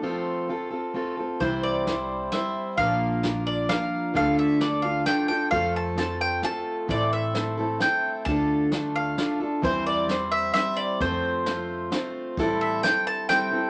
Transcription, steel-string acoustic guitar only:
\new Staff \with { instrumentName = "Steel-string acoustic guitar" } { \time 3/4 \key c \mixolydian \tempo 4 = 131 <f a c' f' a'>4 <a c' f' a'>8 <c' f' a'>8 <a c' f' a'>8 <c' f' a'>8 | <c e g c' e' c''>4 <g c' e' c''>4 <g c' e' c''>4 | <bes, f bes d' f' bes'>4 <bes d' f' bes'>4 <bes d' f' bes'>4 | <d a d' f' a'>4 <a d' f' a'>8 <d' f' a'>8 <a d' f' a'>8 <d' f' a'>8 |
<f a c' f' a'>4 <a c' f' a'>4 <a c' f' a'>4 | <a, e a c' e' a'>4 <a c' e' a'>8 <a c' e' a'>8 <a c' e' a'>4 | <d a d' f' a'>4 <a d' f' a'>4 <a d' f' a'>8 <d' f' a'>8 | <e g c' e' c''>4 <g c' e' c''>4 <g c' e' c''>4 |
<f a c' f' c''>4 <a c' f' c''>4 <a c' f' c''>4 | <a, e g c' e' a'>4 <g c' e' a'>4 <g c' e' a'>8 <g c' e' a'>8 | }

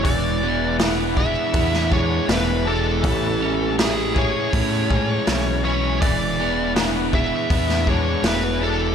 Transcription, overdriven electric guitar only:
\new Staff \with { instrumentName = "Overdriven electric guitar" } { \time 4/4 \key e \mixolydian \tempo 4 = 80 e8 b8 e'8 gis'8 e'8 gis'8 b8 e'8 | r8 cis'8 e'8 gis'8 e'8 gis'8 cis'8 e'8 | e8 b8 e'8 gis'8 e'8 gis'8 b8 e'8 | }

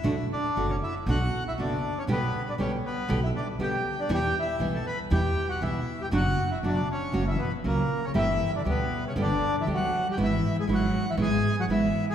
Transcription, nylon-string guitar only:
\new Staff \with { instrumentName = "Nylon-string guitar" } { \time 4/4 \key b \minor \tempo 4 = 119 <b, d b d' fis'>8 r8 <b, d b d' fis'>8 r8 <b, d b d' fis'>8 r8 <b, d b d' fis'>8 r8 | <b, d g b g'>8 r8 <b, d g b g'>8 r8 <b, d g b g'>8 r8 <b, d g b g'>8 r8 | <b, e g b e'>8 r8 <b, e g b e'>8 r8 <b, e g b e'>8 r8 <b, e g b e'>8 r8 | <b, fis b d' fis'>8 r8 <b, fis b d' fis'>8 r8 <cis fis ais cis' fis'>8 r8 <cis fis ais cis' fis'>8 r8 |
<d g b g'>8 r8 <d g b g'>8 r8 <d g b g'>8 r8 <d g b g'>8 r8 | <gis b e'>8 r8 <gis b e'>8 r8 <gis b e'>8 r8 <gis b e'>8 r8 | }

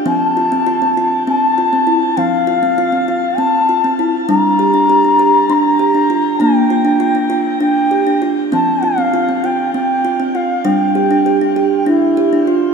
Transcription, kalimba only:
<<
  \new Staff \with { instrumentName = "Kalimba" } { \time 7/8 \key f \major \tempo 4 = 99 c'8 f'16 c'16 f'16 c'16 f'8 c'8 f'16 c'16 e'8 | c'8 f'16 c'16 f'16 c'16 f'8 c'8 f'16 c'16 e'8 | d'8 g'16 d'16 g'16 d'16 g'8 d'8 g'16 d'16 f'8 | d'8 f'16 d'16 f'16 d'16 f'8 d'8 g'16 d'16 f'8 |
c'8 f'16 c'16 f'16 c'16 f'8 c'8 f'16 c'16 f'8 | d'8 g'16 d'16 g'16 d'16 g'8 d'8 g'16 d'16 f'8 | }
  \new Staff \with { instrumentName = "Kalimba" } { \clef bass \time 7/8 \key f \major f2.~ f8 | f2.~ f8 | g2.~ g8 | bes2.~ bes8 |
f2.~ f8 | g2.~ g8 | }
>>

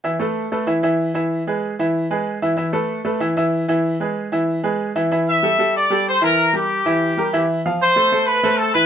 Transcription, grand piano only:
\new Staff \with { instrumentName = "Grand piano" } { \time 4/4 \key e \phrygian \tempo 4 = 189 <e e' e''>8 <a a' b'>4 <a a' b'>8 <e e' e''>8 <e e' e''>4 <e e' e''>8~ | <e e' e''>8 <gis gis' b'>4 <e e' e''>4 <gis gis' b'>4 <e e' e''>8 | <e e' e''>8 <a a' b'>4 <a a' b'>8 <e e' e''>8 <e e' e''>4 <e e' e''>8~ | <e e' e''>8 <gis gis' b'>4 <e e' e''>4 <gis gis' b'>4 <e e' e''>8 |
\key a \minor <e e' e''>4 <g g' a'>8 <g g' a'>4 <g g' a'>4 <e e' e''>8~ | <e e' e''>8 <g g' bes'>4 <e e' e''>4 <g g' bes'>8 <e e' e''>4 | <f f' f''>4 <a a' c''>8 <a a' c''>4 <a a' c''>4 <e e' e''>8 | }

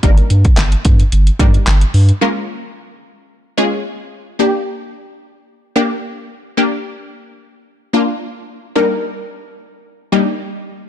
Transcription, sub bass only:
\new Staff \with { instrumentName = "Sub bass" } { \clef bass \time 4/4 \key g \phrygian \tempo 4 = 110 g,,8 g,8 g,,8 g,8 g,,8 g,8 g,,8 g,8 | r1 | r1 | r1 |
r1 | }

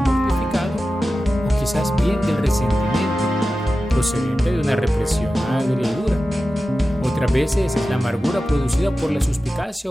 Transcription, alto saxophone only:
\new Staff \with { instrumentName = "Alto saxophone" } { \clef bass \time 5/4 \key aes \major \tempo 4 = 124 aes1 bes4 | aes4 c'4 aes4 bes4 aes4 | aes1~ aes4 | g2 bes4 des'4. r8 | }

